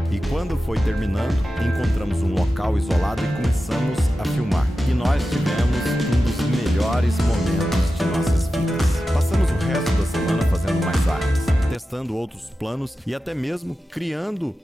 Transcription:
Already playing: E2 B2 G#3 E4 G#4, riser
0.23 E1, snare
0.50 D#1
0.76 E1 C3 E3 A3 C4 E4 A4 C5, kick, snare
1.03 E2
1.17 C4 E4 A4 D5
1.30 E1, kick, snare
1.44 C4 E4 A4 C5
1.57 E2
1.84 E1, kick, snare
2.10 E2
2.37 C2, kick, snare
2.64 C#2
2.90 D2 C3 F3 D4 F4 A4 C5, kick, snare, closed hi-hat
3.17 D3 D4 F4 A4 C5, snare, closed hi-hat
3.44 D2, kick, snare, closed hi-hat
3.71 D3 D4 F4 A4 B4, snare, closed hi-hat
3.98 D2, kick, snare, closed hi-hat
4.25 D3, snare, closed hi-hat
4.51 C2, kick, snare, closed hi-hat
4.78 C#2, snare, closed hi-hat
5.05 D2 D4 F4 A4 B4, kick, snare, closed hi-hat
5.19 snare
5.32 D3, snare, closed hi-hat
5.46 D4 F4 A4 C5, snare
5.58 D2, kick, snare, closed hi-hat
5.73 D4 F4 A4 C5, snare
5.86 D3, snare, closed hi-hat
6.00 snare
6.12 D2, kick, snare, closed hi-hat
6.27 snare
6.39 D3, snare, closed hi-hat
6.53 snare
6.66 D2, snare, closed hi-hat
6.80 snare
6.93 D#2, closed hi-hat
7.19 E2 B2 E3 G#3 B3 E4 G#4 B4 E5, kick, closed hi-hat, crash, impact, shaker
7.34 E2, closed hi-hat, shaker
7.46 E3, open hi-hat, shaker
7.60 G#3 B3 E4 G#4 B4 D5, closed hi-hat, shaker
7.73 E2 E5, kick, snare, clap, closed hi-hat, shaker
7.87 closed hi-hat, shaker
8.00 E3 G#3 B3 E4 G#4 B4 D5, open hi-hat, shaker
8.14 E3, closed hi-hat, shaker
8.27 E2 E5, kick, closed hi-hat, shaker
8.41 closed hi-hat, shaker
8.53 E3 D5, open hi-hat, shaker
8.67 G#3 B3 E4 G#4 B4, closed hi-hat, shaker
8.80 D2, kick, snare, clap, closed hi-hat, shaker
8.94 G#3 B3 E4 G#4 B4, closed hi-hat, shaker
9.07 D#2 E5, open hi-hat, shaker
9.21 closed hi-hat, shaker
9.33 E2 C3 A3 C4 E4 A4 C5 E5, kick, closed hi-hat, shaker
9.48 E2, closed hi-hat, shaker
9.61 E3, open hi-hat, shaker
9.74 A3 C4 E4 A4 D5, closed hi-hat, shaker
9.87 E2 E5, kick, snare, clap, closed hi-hat, shaker
10.01 closed hi-hat, shaker
10.14 E3 A3 C4 E4 A4 C5 D5, open hi-hat, shaker
10.28 E3, closed hi-hat, shaker
10.41 E2 E5, kick, closed hi-hat, shaker
10.55 closed hi-hat, shaker
10.68 E3 D5, open hi-hat, shaker
10.82 A3 C4 E4 A4 C5, closed hi-hat, shaker
10.94 C2, kick, snare, clap, closed hi-hat, shaker
11.08 A3 C4 E4 A4 C5, closed hi-hat, shaker
11.21 C#2 E5, open hi-hat, shaker
11.35 closed hi-hat, shaker
11.48 D2 C4 D4 F4 A4 C5 E5, kick, closed hi-hat, shaker
11.62 D2, closed hi-hat, shaker

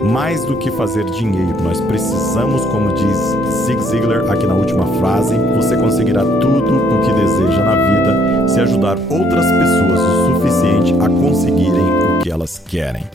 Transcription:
Already playing: A1 C4 G4 C5
0.20 F4
0.74 E4 B4
1.22 C2 E3 A3 C4 A4
2.12 C5
2.56 G3
2.99 A3
3.43 A3
3.85 B1 D3 B3 E4 D5
4.80 A4
5.29 B3 E5
6.17 D5
6.59 C2 E3 A3 E4 C5
7.45 E5
7.87 E3 G3 C4
8.30 A3
8.71 G3
9.11 F2 F3 A3 C4 F5
9.97 C5
10.39 F3 B3 D4 D5
10.81 C4
11.23 A3
11.64 F3 A3 C5

